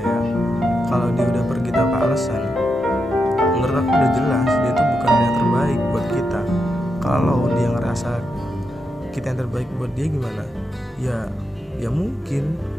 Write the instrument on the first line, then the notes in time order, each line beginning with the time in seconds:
upright piano
0.04 A#2 D4 A#4
0.35 F3
0.62 A#2 F5
0.91 F3
1.19 A#2 D5
1.74 C3 A#4 E5
2.02 G3 D5
2.33 E4
2.56 G3 C5
2.83 E4 A#4
3.11 G4
3.38 F2 C4 A4
3.70 C3
3.88 G5
3.93 A3 F5
4.25 C3
4.47 D#5
4.52 A3
4.76 F5
5.07 A#2 D5 A#5
5.42 F3
5.76 D4
6.10 F4
6.48 F3
7.05 A#1
7.14 F2
7.23 F3
7.32 A#3
7.41 D4
7.50 A#4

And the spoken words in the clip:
ya. Kalau dia udah pergi tanpa alasan menurut aku udah jelas dia itu bukan yang terbaik buat kita. Kalau dia ngerasa kita yang terbaik buat dia gimana? Ya ya mungkin.